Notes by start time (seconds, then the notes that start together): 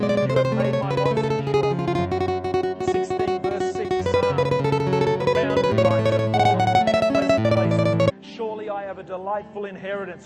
Already playing: B2 F#3 G#3
0.03 D5
0.09 D5
0.17 D5
0.22 C3
0.30 C5
0.36 C5
0.45 C5
0.52 A3
0.60 C#5
0.65 C#5
0.73 C#5
0.82 C#3
0.91 B4
0.97 B4
1.06 B4
1.11 A3
1.17 A4
1.23 A4
1.30 A4
1.39 C#3
1.47 G#4
1.54 G#4
1.63 G#4
1.71 F3
1.79 F4
1.88 F4
1.95 F#2 F4
2.12 F#4
2.21 F#4
2.28 F#4
2.44 F#4
2.54 F#4
2.63 F#4
2.80 F#4
2.88 F#4
2.94 F#4
3.10 F#4
3.19 F#4
3.28 F#4
3.44 F#4
3.51 F#4
3.60 F#4
3.75 F#4
3.85 F#4
3.91 F#4
3.99 F#2
4.06 B4
4.14 B4
4.23 B4
4.30 C#3
4.38 B4
4.45 B4
4.51 B4
4.59 C#3
4.64 A4
4.72 A4
4.80 A4
4.87 F#3
4.93 A4
5.01 A4
5.07 A4
5.15 C#3
5.20 B4
5.27 B4
5.35 B4
5.43 C#4
5.50 B4
5.57 B4
5.64 B4
5.71 A2
5.78 C#5
5.85 C#5
5.91 C#5
5.99 A3
6.06 C#5
6.12 C#5
6.19 C#5
6.27 A3
6.34 F#5
6.39 F#5
6.45 F#5
6.54 F#3
6.60 F#5
6.67 F#5
6.75 F#5
6.81 A3
6.87 E5
6.94 E5
7.02 E5
7.10 C#4
7.15 E5
7.22 E5
7.29 E5
7.37 A2
7.45 D5
7.51 D5
7.57 D5
7.64 E3
7.71 D5
7.79 D5
7.85 D5
7.93 E3
8.00 C#5
8.08 C#5